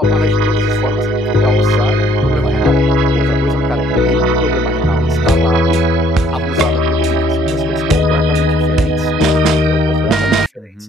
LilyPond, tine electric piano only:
\new Staff \with { instrumentName = "Tine electric piano" } { \time 6/8 \key gis \minor \tempo 4. = 46 <gis, dis' fis' gis' b'>4. <gis, dis' fis' gis' b' bis'>4. | <cis cis' e' gis' b'>4. <b, dis' fis' a' b'>4. | <e e' gis' b' cis''>4. <dis e' g' cis'' dis''>4. | <dis dis' gis' b' d'' dis''>4. <dis dis' g' ais' d'' dis''>4. | }